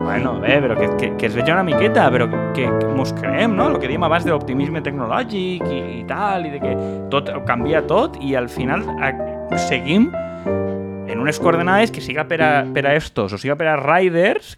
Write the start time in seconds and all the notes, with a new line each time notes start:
Already playing: E2 D4 G#4 B4
0.16 B2
0.48 D3
0.76 G#3 G#4 B4 D5
1.40 E5
1.72 A2 A4 D5
2.05 E3
2.33 A3 C5
2.64 A2 E4 A4 C#5
2.96 E3
3.25 C#4 E5
3.58 D2 F4 A4 D5
3.92 A2
4.25 D3
4.59 F3
5.61 F2 F4 A4 C5
6.28 F5
6.61 G2 G4 A#4 E5
7.26 D5
7.59 D2 D4 F4 A4
8.56 D#2
8.88 A5
9.04 G5
9.19 D#5
9.51 F2 C5 F5
10.14 E5
10.46 G2 G4 A#4 D5
11.09 A#4
11.40 C3 F4 A4 C5
12.40 C3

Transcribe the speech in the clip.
Bueno, bé, però que, que, que es veja una miqueta, però que, que mos creem, no? El que dèiem abans de l'optimisme tecnològic i, i tal, i de que tot canvia tot i al final a, seguim en unes coordenades que siga per a, per a estos o siga per a riders,